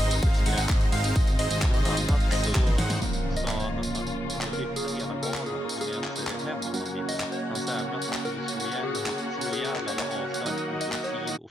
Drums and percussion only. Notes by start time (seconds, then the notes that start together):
0.11 closed hi-hat, tambourine
0.23 kick, closed hi-hat, tambourine
0.34 closed hi-hat, tambourine
0.46 open hi-hat
0.58 closed hi-hat, tambourine
0.69 kick, clap, closed hi-hat, tambourine
0.81 closed hi-hat, tambourine
0.92 open hi-hat
1.04 closed hi-hat, tambourine
1.16 kick, closed hi-hat, tambourine
1.27 closed hi-hat, tambourine
1.39 open hi-hat
1.51 closed hi-hat, tambourine
1.62 kick, clap, closed hi-hat, tambourine
1.74 closed hi-hat, tambourine
1.85 open hi-hat
1.97 closed hi-hat, tambourine
2.09 kick, closed hi-hat, tambourine
2.20 closed hi-hat, tambourine
2.32 clap, open hi-hat
2.44 closed hi-hat, tambourine
2.55 kick, snare, clap, closed hi-hat, tambourine
2.67 snare, closed hi-hat, tambourine
2.78 snare, open hi-hat
2.90 snare, closed hi-hat, tambourine
3.02 tambourine
3.13 tambourine
3.36 tambourine
3.48 clap, tambourine
3.60 tambourine
3.83 tambourine
3.95 tambourine
4.06 tambourine
4.30 tambourine
4.41 clap, tambourine
4.53 tambourine
4.76 tambourine
4.88 tambourine
4.99 tambourine
5.23 tambourine
5.34 clap, tambourine
5.46 tambourine
5.69 tambourine
5.81 tambourine
5.92 tambourine
6.04 clap
6.16 tambourine
6.27 clap, tambourine
6.39 tambourine
6.62 tambourine
6.74 tambourine
6.85 tambourine
7.09 tambourine
7.20 clap, tambourine
7.32 tambourine
7.55 tambourine
7.67 tambourine
7.78 tambourine
8.02 tambourine
8.13 clap, tambourine
8.25 tambourine
8.48 tambourine
8.60 tambourine
8.71 tambourine
8.95 tambourine
9.06 clap, tambourine
9.18 tambourine
9.41 tambourine
9.53 tambourine
9.64 tambourine
9.76 clap
9.88 tambourine
9.99 clap, tambourine
10.11 tambourine
10.34 tambourine
10.46 tambourine
10.57 tambourine
10.81 tambourine
10.92 clap, tambourine
11.04 tambourine
11.27 tambourine